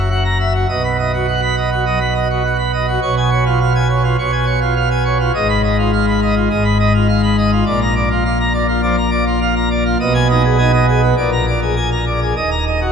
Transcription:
Already playing: F#1 F#2
0.10 F#5
0.25 A#5
0.40 E5
0.55 F#4
0.69 B1 B2 D#5
0.84 B5
0.98 D#5
1.14 F#4
1.28 F#5
1.42 B5
1.57 D#5
1.71 F#4
1.86 F#3 D#5
2.01 B5
2.15 D#5
2.30 F#4
2.44 F#5
2.59 B5
2.73 D#5
2.88 F#4
3.02 B1 B2 C#5
3.17 G#5
3.31 C#5
3.46 F4
3.60 F5
3.75 G#5
3.90 C#5
4.04 F4
4.18 B1 B2 C#5
4.32 G#5
4.46 C#5
4.61 F4
4.76 F5
4.91 G#5
5.05 C#5
5.20 F4
5.35 G#1 G#2 D#5
5.49 B5
5.64 D#5
5.79 F4
5.93 F5
6.08 B5
6.22 D#5
6.36 F4
6.50 G#1 G#2 D#5
6.65 B5
6.80 D#5
6.94 F4
7.08 F5
7.23 B5
7.38 D#5
7.52 F4
7.66 A#1 A#2 D5
7.81 A#5
7.96 D5
8.11 F4
8.25 F5
8.40 A#5
8.53 D5
8.68 F4
8.82 F3 D5
8.97 A#5
9.11 D5
9.27 F4
9.41 F5
9.56 A#5
9.71 D5
9.86 F4
10.00 B1 B2 D#5
10.14 G#5
10.29 D#4 D#5
10.44 G#4
10.58 D#4 G#5
10.73 D#5
10.88 G#4
11.03 B3
11.17 A#1 A#2 D5
11.32 A#5
11.47 D5
11.62 G#4
11.76 G#5
11.92 A#5
12.07 D5
12.22 G#4
12.36 D#1 D#2 D#5
12.51 A#5
12.67 D#5
12.81 F#4

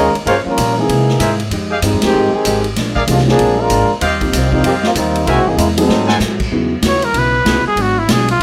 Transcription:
Already playing: D#2 A#2 D#3 G#3 C#4 F4 A#4
0.14 muted upright bass stroke, ride
0.26 G2 F3 G#3 A#3 C#4 F4 G4 A#4 C5 C#5 F5, ride
0.46 F3 G3 A#3 C#4 F4 A#4, muted upright bass stroke
0.58 G2 A#2 F3 A#3 C#4, hi-hat pedal, ride
0.76 E3 G#3 A#3 C4 D#4 G#4
0.88 C3 G#3 A#3 E4, ride
1.09 snare
1.20 G#2 C3 G#3 A#3 E4 G#4 A#4 C5 E5, hi-hat pedal, ride
1.40 ride
1.50 F2 F3 G#3 D#4 G4, ride
1.71 G4 G#4 D#5 F5
1.82 G2 F3 G3 G#3 C4 D#4 G4, hi-hat pedal, ride
1.93 F2
2.02 D#2 D#3 G#3 C4 G4, snare, ride
2.14 G#2 F3 G#3 D#4 G4
2.33 D#3 C4 G4 G#4, muted upright bass stroke
2.45 G#1 F3 G#3 D#4 G4, hi-hat pedal, ride
2.64 ride
2.76 A#1 A#2 F3 G#3 D4, snare, ride
2.96 G#4 A#4 D5 F5, kick
3.07 C2 A#2 E3 F3 G#3 A3 A#3 B3 C#4 D4 F4 G4, hi-hat pedal, ride
3.18 snare
3.27 F3 A#3 C4 D4 G#4, snare
3.38 A#1 A#2 F3 G#3 D4, ride
3.59 G#3 D4 F4 A#4
3.70 G#1 A#2 F3 G#3 D4, hi-hat pedal, ride
3.89 muted upright bass stroke
4.01 D#2 D#3 G3 C4 F4 G4 C5 D#5 F5, ride
4.21 F3 A#3 C4 D#4 G4, kick, ride
4.32 C2 D#3 F3 G3 A#3 C4 F4, hi-hat pedal, ride
4.52 F3 G3 A#3 C4 D#4 F4, kick
4.64 F2 D#3 F3 G3 A#3 C4 F4 G4, ride
4.83 G3 A#3 C4 F4, snare
4.95 D#2 D#3 G3 A#3 C4 D#4 F4, hi-hat pedal, ride
5.15 ride
5.26 C2 C3 D#3 G#3 A#3 C4 E4 F#4 A#4 C5 E5 G#5, ride
5.37 A#1
5.45 G#1 E3 A#3 C4 D#4 G#4
5.57 E2 C3 D#3 G#3 A#3 E4, hi-hat pedal, ride
5.77 F#3 A3 C4 D#4 G#4 A4, ride
5.89 G#2 F#3 A3 C4, snare
6.08 A4 C5 F#5 G#5, snare
6.20 G#2 A2 F#3 A3 C4, snare, hi-hat pedal
6.40 kick, crash
6.51 E2 C#3 F#3 B3 D#4 E4 F#4 G#4
6.82 D#2 C#3 B3 D#4 E4 F#4, snare, hi-hat pedal, ride
6.87 C#5
7.02 A#4, ride
7.13 B1 C#3 B3 E4 F#4, ride
7.18 B4
7.45 C#2 C#3 E3 B3 D#4 E4 F#4 G#4, snare, hi-hat pedal, ride
7.64 G#4, muted upright bass stroke
7.76 G#1 G#2 F#3 B3 D4, ride
7.82 F#4
7.99 E4
8.08 B1 G#2 F#3 B3 D4, snare, hi-hat pedal, ride
8.12 G#4
8.28 F4, ride
8.39 C#2 C#3

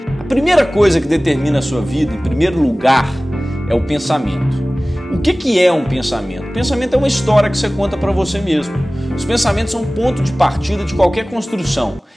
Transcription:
Already playing: G3 A#3 D4 F4 G4 A4 F5 A5
0.07 G1, snare, closed hi-hat
0.27 closed hi-hat
0.43 muted clean electric guitar stroke, closed hi-hat
0.63 A#3 F4 A4, closed hi-hat
0.78 G3 C4 D4 F4 A#4 C5 A#5, kick, closed hi-hat
1.00 closed hi-hat
1.15 C2, muted clean electric guitar stroke, closed hi-hat
1.35 C4 F4 A#4, closed hi-hat
1.52 snare, closed hi-hat
1.72 closed hi-hat
1.88 muted clean electric guitar stroke, closed hi-hat
2.08 D2 C4 F4 A#4, closed hi-hat
2.23 F3 G3 C4 A4 E5 C6, kick, closed hi-hat
2.44 D2, closed hi-hat
2.60 muted clean electric guitar stroke, closed hi-hat
2.79 C4 E4 F4 G4, muted fretless electric bass stroke, closed hi-hat
2.97 F1, snare, closed hi-hat
3.17 closed hi-hat
3.31 G3 C4 D4 F4 A4 D5 C6, closed hi-hat
3.53 closed hi-hat
3.69 kick, closed hi-hat
3.89 closed hi-hat
4.05 muted clean electric guitar stroke, snare, closed hi-hat
4.24 C2 D4 F4 A4, closed hi-hat
4.41 snare, closed hi-hat
4.61 closed hi-hat
4.76 F1, muted clean electric guitar stroke, kick, closed hi-hat
4.96 D4 F4 A4, closed hi-hat
5.12 G1 G3 A#3 D4 F4 G4 A4 A5, kick, closed hi-hat
5.34 closed hi-hat
5.49 muted clean electric guitar stroke, closed hi-hat
5.68 A#3 F4 A4, closed hi-hat
5.86 G1, snare, closed hi-hat
6.06 closed hi-hat
6.21 muted clean electric guitar stroke, closed hi-hat
6.41 A#3 F4 A4, closed hi-hat
6.56 G3 C4 D4 F4 A#4 C5 A#5, kick, closed hi-hat
6.78 closed hi-hat
6.93 C2, muted clean electric guitar stroke, closed hi-hat
7.13 C4 F4 A#4, closed hi-hat
7.31 snare, closed hi-hat
7.50 closed hi-hat
7.66 muted clean electric guitar stroke, closed hi-hat
7.86 D2 C4 F4 A#4, closed hi-hat
8.01 F3 G3 C4 A4 E5 C6, kick, closed hi-hat
8.22 D2, closed hi-hat
8.38 muted clean electric guitar stroke, closed hi-hat
8.58 C4 E4 F4 G4, muted fretless electric bass stroke, closed hi-hat
8.75 F1, snare, closed hi-hat
8.95 closed hi-hat
9.09 G3 C4 D4 F4 A4 D5, closed hi-hat
9.31 closed hi-hat
9.47 kick, closed hi-hat
9.67 closed hi-hat
9.83 muted clean electric guitar stroke, kick, snare, closed hi-hat
10.03 C2 D4 F4 A4, closed hi-hat
10.20 snare, closed hi-hat
10.39 closed hi-hat
10.56 D2, muted clean electric guitar stroke, kick, closed hi-hat
10.75 D4 F4 A4, closed hi-hat
10.90 G1 G3 A#3 D4 F4 G4 A4 A5, kick, closed hi-hat
11.12 closed hi-hat
11.27 muted clean electric guitar stroke, closed hi-hat
11.47 A#3 F4 A4, closed hi-hat
11.64 G1, snare, closed hi-hat
11.84 closed hi-hat

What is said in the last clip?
A primeira coisa que determina a sua vida, em primeiro lugar, é o pensamento. O que, que é um pensamento? Pensamento é uma história que você conta para você mesmo. Os pensamentos são ponto de partida de qualquer construção.